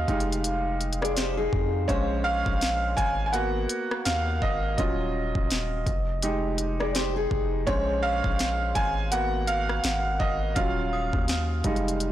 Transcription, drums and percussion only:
0, 0, Header, 1, 2, 480
1, 0, Start_track
1, 0, Tempo, 722892
1, 1254, Time_signature, 4, 2, 24, 8
1, 8043, End_track
2, 0, Start_track
2, 0, Title_t, "Drums"
2, 54, Note_on_c, 9, 36, 105
2, 54, Note_on_c, 9, 42, 58
2, 121, Note_off_c, 9, 36, 0
2, 121, Note_off_c, 9, 42, 0
2, 135, Note_on_c, 9, 42, 55
2, 201, Note_off_c, 9, 42, 0
2, 215, Note_on_c, 9, 42, 58
2, 282, Note_off_c, 9, 42, 0
2, 294, Note_on_c, 9, 42, 81
2, 360, Note_off_c, 9, 42, 0
2, 535, Note_on_c, 9, 42, 60
2, 602, Note_off_c, 9, 42, 0
2, 615, Note_on_c, 9, 42, 60
2, 679, Note_on_c, 9, 37, 102
2, 681, Note_off_c, 9, 42, 0
2, 696, Note_on_c, 9, 42, 64
2, 746, Note_off_c, 9, 37, 0
2, 762, Note_off_c, 9, 42, 0
2, 774, Note_on_c, 9, 42, 79
2, 781, Note_on_c, 9, 38, 122
2, 840, Note_off_c, 9, 42, 0
2, 847, Note_off_c, 9, 38, 0
2, 1014, Note_on_c, 9, 36, 97
2, 1081, Note_off_c, 9, 36, 0
2, 1255, Note_on_c, 9, 36, 110
2, 1255, Note_on_c, 9, 42, 61
2, 1321, Note_off_c, 9, 36, 0
2, 1321, Note_off_c, 9, 42, 0
2, 1634, Note_on_c, 9, 36, 105
2, 1701, Note_off_c, 9, 36, 0
2, 1736, Note_on_c, 9, 42, 67
2, 1743, Note_on_c, 9, 38, 112
2, 1802, Note_off_c, 9, 42, 0
2, 1810, Note_off_c, 9, 38, 0
2, 1975, Note_on_c, 9, 36, 92
2, 1977, Note_on_c, 9, 42, 63
2, 2042, Note_off_c, 9, 36, 0
2, 2044, Note_off_c, 9, 42, 0
2, 2215, Note_on_c, 9, 42, 80
2, 2281, Note_off_c, 9, 42, 0
2, 2453, Note_on_c, 9, 42, 72
2, 2519, Note_off_c, 9, 42, 0
2, 2598, Note_on_c, 9, 37, 104
2, 2665, Note_off_c, 9, 37, 0
2, 2692, Note_on_c, 9, 42, 73
2, 2699, Note_on_c, 9, 38, 122
2, 2759, Note_off_c, 9, 42, 0
2, 2765, Note_off_c, 9, 38, 0
2, 2934, Note_on_c, 9, 36, 96
2, 3001, Note_off_c, 9, 36, 0
2, 3175, Note_on_c, 9, 36, 114
2, 3175, Note_on_c, 9, 42, 61
2, 3241, Note_off_c, 9, 36, 0
2, 3241, Note_off_c, 9, 42, 0
2, 3554, Note_on_c, 9, 36, 101
2, 3620, Note_off_c, 9, 36, 0
2, 3655, Note_on_c, 9, 42, 72
2, 3663, Note_on_c, 9, 38, 103
2, 3722, Note_off_c, 9, 42, 0
2, 3729, Note_off_c, 9, 38, 0
2, 3895, Note_on_c, 9, 36, 105
2, 3895, Note_on_c, 9, 42, 64
2, 3961, Note_off_c, 9, 36, 0
2, 3961, Note_off_c, 9, 42, 0
2, 4133, Note_on_c, 9, 42, 77
2, 4200, Note_off_c, 9, 42, 0
2, 4370, Note_on_c, 9, 42, 69
2, 4436, Note_off_c, 9, 42, 0
2, 4518, Note_on_c, 9, 37, 96
2, 4584, Note_off_c, 9, 37, 0
2, 4614, Note_on_c, 9, 42, 74
2, 4620, Note_on_c, 9, 38, 122
2, 4680, Note_off_c, 9, 42, 0
2, 4687, Note_off_c, 9, 38, 0
2, 4854, Note_on_c, 9, 36, 93
2, 4921, Note_off_c, 9, 36, 0
2, 5094, Note_on_c, 9, 36, 114
2, 5094, Note_on_c, 9, 42, 62
2, 5161, Note_off_c, 9, 36, 0
2, 5161, Note_off_c, 9, 42, 0
2, 5473, Note_on_c, 9, 36, 105
2, 5539, Note_off_c, 9, 36, 0
2, 5573, Note_on_c, 9, 42, 70
2, 5580, Note_on_c, 9, 38, 106
2, 5639, Note_off_c, 9, 42, 0
2, 5647, Note_off_c, 9, 38, 0
2, 5813, Note_on_c, 9, 42, 69
2, 5814, Note_on_c, 9, 36, 89
2, 5879, Note_off_c, 9, 42, 0
2, 5881, Note_off_c, 9, 36, 0
2, 6054, Note_on_c, 9, 42, 81
2, 6120, Note_off_c, 9, 42, 0
2, 6291, Note_on_c, 9, 42, 73
2, 6358, Note_off_c, 9, 42, 0
2, 6437, Note_on_c, 9, 37, 100
2, 6503, Note_off_c, 9, 37, 0
2, 6532, Note_on_c, 9, 42, 75
2, 6538, Note_on_c, 9, 38, 116
2, 6598, Note_off_c, 9, 42, 0
2, 6605, Note_off_c, 9, 38, 0
2, 6773, Note_on_c, 9, 36, 94
2, 6840, Note_off_c, 9, 36, 0
2, 7012, Note_on_c, 9, 42, 61
2, 7013, Note_on_c, 9, 36, 111
2, 7078, Note_off_c, 9, 42, 0
2, 7079, Note_off_c, 9, 36, 0
2, 7392, Note_on_c, 9, 36, 102
2, 7458, Note_off_c, 9, 36, 0
2, 7491, Note_on_c, 9, 42, 71
2, 7498, Note_on_c, 9, 38, 103
2, 7557, Note_off_c, 9, 42, 0
2, 7565, Note_off_c, 9, 38, 0
2, 7730, Note_on_c, 9, 42, 58
2, 7732, Note_on_c, 9, 36, 110
2, 7796, Note_off_c, 9, 42, 0
2, 7799, Note_off_c, 9, 36, 0
2, 7811, Note_on_c, 9, 42, 55
2, 7877, Note_off_c, 9, 42, 0
2, 7890, Note_on_c, 9, 42, 56
2, 7956, Note_off_c, 9, 42, 0
2, 7970, Note_on_c, 9, 42, 81
2, 8037, Note_off_c, 9, 42, 0
2, 8043, End_track
0, 0, End_of_file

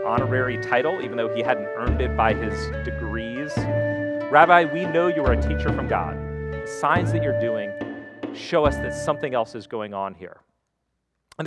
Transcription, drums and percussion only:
0, 0, Header, 1, 2, 480
1, 0, Start_track
1, 0, Tempo, 846262
1, 1065, Time_signature, 4, 2, 24, 8
1, 6322, End_track
2, 0, Start_track
2, 0, Title_t, "Frame drum"
2, 100, Note_on_c, 9, 64, 99
2, 157, Note_off_c, 9, 64, 0
2, 583, Note_on_c, 9, 64, 59
2, 640, Note_off_c, 9, 64, 0
2, 823, Note_on_c, 9, 64, 63
2, 880, Note_off_c, 9, 64, 0
2, 1061, Note_on_c, 9, 64, 86
2, 1118, Note_off_c, 9, 64, 0
2, 1302, Note_on_c, 9, 64, 81
2, 1359, Note_off_c, 9, 64, 0
2, 2024, Note_on_c, 9, 64, 102
2, 2081, Note_off_c, 9, 64, 0
2, 2507, Note_on_c, 9, 64, 70
2, 2564, Note_off_c, 9, 64, 0
2, 2749, Note_on_c, 9, 64, 71
2, 2806, Note_off_c, 9, 64, 0
2, 2985, Note_on_c, 9, 64, 102
2, 3042, Note_off_c, 9, 64, 0
2, 3223, Note_on_c, 9, 64, 101
2, 3280, Note_off_c, 9, 64, 0
2, 3947, Note_on_c, 9, 64, 97
2, 4004, Note_off_c, 9, 64, 0
2, 4429, Note_on_c, 9, 64, 72
2, 4486, Note_off_c, 9, 64, 0
2, 4668, Note_on_c, 9, 64, 73
2, 4725, Note_off_c, 9, 64, 0
2, 4908, Note_on_c, 9, 64, 75
2, 4965, Note_off_c, 9, 64, 0
2, 6322, End_track
0, 0, End_of_file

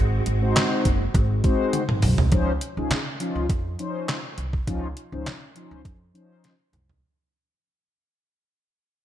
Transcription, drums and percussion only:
0, 0, Header, 1, 2, 480
1, 0, Start_track
1, 0, Key_signature, -5, "major"
1, 0, Tempo, 588235
1, 1894, Time_signature, 4, 2, 24, 8
1, 7381, End_track
2, 0, Start_track
2, 0, Title_t, "Drums"
2, 213, Note_on_c, 9, 42, 83
2, 294, Note_off_c, 9, 42, 0
2, 456, Note_on_c, 9, 42, 104
2, 461, Note_on_c, 9, 39, 98
2, 462, Note_on_c, 9, 38, 119
2, 537, Note_off_c, 9, 42, 0
2, 543, Note_off_c, 9, 39, 0
2, 544, Note_off_c, 9, 38, 0
2, 695, Note_on_c, 9, 42, 75
2, 696, Note_on_c, 9, 36, 92
2, 777, Note_off_c, 9, 42, 0
2, 778, Note_off_c, 9, 36, 0
2, 934, Note_on_c, 9, 36, 115
2, 936, Note_on_c, 9, 42, 78
2, 1016, Note_off_c, 9, 36, 0
2, 1017, Note_off_c, 9, 42, 0
2, 1174, Note_on_c, 9, 42, 53
2, 1177, Note_on_c, 9, 36, 99
2, 1256, Note_off_c, 9, 42, 0
2, 1258, Note_off_c, 9, 36, 0
2, 1413, Note_on_c, 9, 42, 87
2, 1413, Note_on_c, 9, 48, 65
2, 1495, Note_off_c, 9, 42, 0
2, 1495, Note_off_c, 9, 48, 0
2, 1540, Note_on_c, 9, 47, 65
2, 1622, Note_off_c, 9, 47, 0
2, 1651, Note_on_c, 9, 46, 79
2, 1653, Note_on_c, 9, 45, 91
2, 1733, Note_off_c, 9, 46, 0
2, 1735, Note_off_c, 9, 45, 0
2, 1781, Note_on_c, 9, 43, 95
2, 1862, Note_off_c, 9, 43, 0
2, 1891, Note_on_c, 9, 42, 77
2, 1894, Note_on_c, 9, 36, 99
2, 1972, Note_off_c, 9, 42, 0
2, 1976, Note_off_c, 9, 36, 0
2, 2132, Note_on_c, 9, 42, 85
2, 2214, Note_off_c, 9, 42, 0
2, 2372, Note_on_c, 9, 42, 96
2, 2377, Note_on_c, 9, 39, 91
2, 2378, Note_on_c, 9, 38, 115
2, 2453, Note_off_c, 9, 42, 0
2, 2459, Note_off_c, 9, 39, 0
2, 2460, Note_off_c, 9, 38, 0
2, 2612, Note_on_c, 9, 42, 72
2, 2694, Note_off_c, 9, 42, 0
2, 2852, Note_on_c, 9, 36, 108
2, 2853, Note_on_c, 9, 42, 79
2, 2933, Note_off_c, 9, 36, 0
2, 2934, Note_off_c, 9, 42, 0
2, 3094, Note_on_c, 9, 42, 52
2, 3175, Note_off_c, 9, 42, 0
2, 3332, Note_on_c, 9, 42, 83
2, 3336, Note_on_c, 9, 39, 93
2, 3337, Note_on_c, 9, 38, 119
2, 3413, Note_off_c, 9, 42, 0
2, 3417, Note_off_c, 9, 39, 0
2, 3418, Note_off_c, 9, 38, 0
2, 3572, Note_on_c, 9, 42, 75
2, 3653, Note_off_c, 9, 42, 0
2, 3699, Note_on_c, 9, 36, 100
2, 3781, Note_off_c, 9, 36, 0
2, 3814, Note_on_c, 9, 36, 104
2, 3815, Note_on_c, 9, 42, 75
2, 3896, Note_off_c, 9, 36, 0
2, 3896, Note_off_c, 9, 42, 0
2, 4054, Note_on_c, 9, 42, 79
2, 4135, Note_off_c, 9, 42, 0
2, 4295, Note_on_c, 9, 42, 88
2, 4300, Note_on_c, 9, 39, 94
2, 4301, Note_on_c, 9, 38, 117
2, 4376, Note_off_c, 9, 42, 0
2, 4382, Note_off_c, 9, 39, 0
2, 4383, Note_off_c, 9, 38, 0
2, 4534, Note_on_c, 9, 42, 70
2, 4616, Note_off_c, 9, 42, 0
2, 4774, Note_on_c, 9, 36, 105
2, 4776, Note_on_c, 9, 42, 72
2, 4856, Note_off_c, 9, 36, 0
2, 4857, Note_off_c, 9, 42, 0
2, 5020, Note_on_c, 9, 42, 57
2, 5101, Note_off_c, 9, 42, 0
2, 5255, Note_on_c, 9, 42, 83
2, 5261, Note_on_c, 9, 38, 59
2, 5337, Note_off_c, 9, 42, 0
2, 5343, Note_off_c, 9, 38, 0
2, 5494, Note_on_c, 9, 42, 75
2, 5496, Note_on_c, 9, 45, 79
2, 5576, Note_off_c, 9, 42, 0
2, 5577, Note_off_c, 9, 45, 0
2, 5626, Note_on_c, 9, 43, 87
2, 5708, Note_off_c, 9, 43, 0
2, 7381, End_track
0, 0, End_of_file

